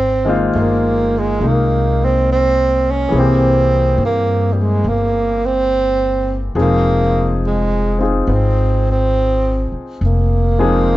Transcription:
Already playing: upright bass G#1, tenor saxophone C4
0.25 grand piano D#3 G#3 A#3 C5
0.29 grand piano F4
0.55 upright bass G1, tenor saxophone A3
0.60 tenor saxophone A#3
1.18 tenor saxophone G#3
1.40 upright bass C2, grand piano G#3 A#3
1.44 tenor saxophone A#3, grand piano D#4
2.05 tenor saxophone C4
2.32 tenor saxophone C4
2.91 tenor saxophone C#4
3.09 upright bass C2, grand piano E3 G#4
3.14 grand piano A#3 C4
3.19 tenor saxophone C4, grand piano G4
3.98 upright bass G2
4.05 tenor saxophone A#3
4.53 tenor saxophone G3
4.62 tenor saxophone G#3
4.84 upright bass G1, tenor saxophone A#3
5.46 tenor saxophone C4
6.55 upright bass F1, grand piano F3 G#3 C4 D#4 G#4
6.61 tenor saxophone A#3
7.47 tenor saxophone G#3
7.99 grand piano C4 D#4 F4 G#4
8.27 upright bass G#1, tenor saxophone B3
8.33 tenor saxophone C4
8.91 tenor saxophone C4
9.72 muted upright bass stroke
10.01 upright bass F1
10.06 tenor saxophone A#3
10.59 grand piano F3 G#3 C4 D#4 G#4

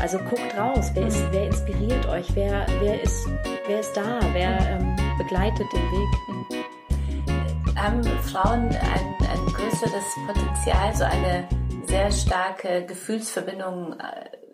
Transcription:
Already playing: flute F#5
0.16 tonewheel organ F#3, flute D#5, muted clean electric guitar stroke, closed hi-hat, high woodblock
0.20 tonewheel organ B2
0.36 tonewheel organ B3 D#4 F#4, clean electric guitar D#4 F#4 B4, flute F5, closed hi-hat, tambourine
0.57 tonewheel organ B2 F#3, closed hi-hat
0.75 fingered electric bass C#2, closed hi-hat
0.95 tonewheel organ C#3, flute C#5, closed hi-hat
1.13 fingered electric bass D#2, tonewheel organ G#3 C#4 F4, clean electric guitar F4 G#4 C#5, closed hi-hat, tambourine
1.33 closed hi-hat
1.50 fingered electric bass C#2, kick, cross-stick, closed hi-hat, high woodblock
1.72 fingered electric bass A#1, tonewheel organ C#3, closed hi-hat
1.90 fingered electric bass G#1, tonewheel organ G#3 C#4 F4, clean electric guitar F4 G#4 C#5, closed hi-hat, tambourine
2.10 tonewheel organ C#3, closed hi-hat
2.29 fingered electric bass F#1, closed hi-hat
2.48 tonewheel organ F#2 C#3, closed hi-hat
2.67 fingered electric bass G#1, tonewheel organ A#3 C#4 F#4, clean electric guitar F#4 A#4 C#5, flute C#5, closed hi-hat, tambourine
2.87 tonewheel organ F#2 C#3, flute A#4, closed hi-hat
3.05 fingered electric bass F#1, kick, cross-stick, closed hi-hat
3.25 tonewheel organ F#2 C#3, flute D#5, cross-stick, closed hi-hat, high woodblock
3.44 tonewheel organ A#3 C#4 F#4, clean electric guitar F#4 A#4 C#5, flute C#5, closed hi-hat, tambourine
3.64 clean electric guitar F#4 A#4 C#5, closed hi-hat
3.82 closed hi-hat
4.04 tonewheel organ C#3, flute D#5, closed hi-hat
4.21 fingered electric bass C#2, tonewheel organ G#3 C#4 F4, clean electric guitar F4 G#4 C#5, flute F5, closed hi-hat, tambourine
4.41 closed hi-hat
4.59 fingered electric bass C#2, kick, cross-stick, closed hi-hat, high woodblock
4.80 fingered electric bass B1, tonewheel organ C#3, flute G#5, closed hi-hat
4.97 fingered electric bass C#2, tonewheel organ G#3 C#4 F4, clean electric guitar F4 G#4 C#5, flute A#5, closed hi-hat, tambourine
5.17 tonewheel organ C#3, closed hi-hat
5.36 fingered electric bass B1, closed hi-hat
5.55 tonewheel organ B2 F#3, closed hi-hat
5.60 flute B5
5.72 fingered electric bass A#1, tonewheel organ B3 D#4 F#4, clean electric guitar D#4 F#4, closed hi-hat, tambourine
5.77 clean electric guitar B4
5.93 fingered electric bass B1, tonewheel organ B2 F#3, closed hi-hat
6.12 kick, cross-stick, closed hi-hat
6.31 tonewheel organ B2 F#3, muted clean electric guitar stroke, closed hi-hat, high woodblock
6.50 tonewheel organ B3 D#4 F#4, clean electric guitar D#4 F#4, closed hi-hat, tambourine
6.54 clean electric guitar B4
6.72 closed hi-hat
6.90 fingered electric bass C#2, closed hi-hat
7.09 tonewheel organ C#3, closed hi-hat
7.27 fingered electric bass D#2, tonewheel organ G#3 C#4 F4, clean electric guitar F4 G#4 C#5, closed hi-hat, tambourine
7.48 closed hi-hat
7.64 fingered electric bass C#2, kick, cross-stick, closed hi-hat, high woodblock
7.87 fingered electric bass A#1, tonewheel organ C#3, closed hi-hat
8.03 fingered electric bass G#1, tonewheel organ G#3 C#4 F4, clean electric guitar F4 G#4 C#5, closed hi-hat, tambourine
8.25 tonewheel organ C#3, closed hi-hat
8.44 fingered electric bass F#1, flute F#5, snare
8.63 tonewheel organ F#2 C#3
8.71 snare
8.80 fingered electric bass G#1, tonewheel organ A#3 C#4 F#4, clean electric guitar F#4 A#4 C#5, snare, tambourine
8.95 flute A#5, snare
9.01 tonewheel organ F#2 C#3
9.20 fingered electric bass F#1, flute C#6, kick, snare
9.34 snare, high woodblock
9.39 tonewheel organ F#2 C#3
9.47 snare
9.58 tonewheel organ A#3 C#4 F#4, clean electric guitar F#4 A#4 C#5, tambourine
9.71 flute A#5, snare
9.86 snare
9.97 crash
10.16 tonewheel organ C#3, closed hi-hat
10.35 fingered electric bass C#2, tonewheel organ G#3 C#4 F4, clean electric guitar F4 G#4 C#5, closed hi-hat, tambourine
10.48 flute G#5
10.55 closed hi-hat
10.72 fingered electric bass C#2, kick, cross-stick, closed hi-hat, high woodblock
10.93 fingered electric bass B1, tonewheel organ C#3, closed hi-hat
11.11 fingered electric bass C#2, tonewheel organ G#3 C#4 F4, clean electric guitar F4 G#4 C#5, closed hi-hat, tambourine
11.31 tonewheel organ C#3, closed hi-hat
11.50 fingered electric bass B1, closed hi-hat
11.69 tonewheel organ B2 F#3, closed hi-hat
11.88 fingered electric bass A#1, tonewheel organ B3 D#4 F#4, clean electric guitar D#4 F#4 B4, closed hi-hat, tambourine
12.08 fingered electric bass B1, tonewheel organ B2 F#3, closed hi-hat
12.27 kick, closed hi-hat

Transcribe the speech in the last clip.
Also guckt raus, wer ist, mhm. wer inspiriert euch, wer, wer ist wer ist da? Wer mhm. ähm, begleitet den Weg? Haben Frauen ein, ein größeres Potenzial, so eine sehr starke Gefühlsverbindung äh,